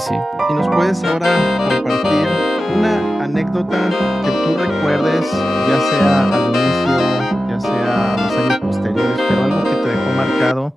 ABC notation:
X:1
M:4/4
L:1/8
Q:"Swing" 1/4=182
K:Cm
V:1 name="Saxophone section"
z6 [F,=B,D^A] [^A,EGc]- | [^A,EGc] [B,EGd] [B,EGc] [CGBe] [B,EGd] [B,EGc]2 [F,CE_A]- | [F,CEA]3 z3 [G,CEB] [B,EGc]- | [B,EGc] [CGBd]2 [B,EGc] [G,CEB] [B,EGc] [B,EGd] [CGBe]- |
[CGBe]6 [B,EGd] [CFAe]- | [CFAe] [EAcf] [CFAe] [EAcg] z2 [B,EGd] [CGBe]- | [CGBe] [DGBf] [CGBe] [EBcg] z2 [G,CEB] [B,EGc]- | [B,EGc] [B,EGd] [B,EGc] [G,CEB]4- [G,CEB] |]
V:2 name="Grand piano"
[^Afg^a]2 [da=bd'] [=Bfgb] [dab_d'=d'] z3 | z8 | z8 | z8 |
z8 | z8 | z8 | z8 |]
V:3 name="Grand piano"
z3 [G,,F,=B,]3 z2 | C,,2 [B,CE] z G,,,2 [B,CE] z | F,,2 [A,EF] z C,,2 [A,EF] z | C,,2 [B,CE] z G,,,2 [B,CE] z |
G,,,2 [B,CE] z [G,,,G,,]2 [B,CE] z | F,,2 [A,EF] z C,,2 [A,EF] z | C,,2 [B,CE] z [G,,,G,,]2 [B,CE] z | [G,,,G,,]2 [B,CE] z G,,,2 [B,CE] z |]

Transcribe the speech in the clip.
sí. Si nos puedes ahora compartir una anécdota que tú recuerdes, ya sea al inicio, ya sea a los años posteriores, pero algo que te dejó marcado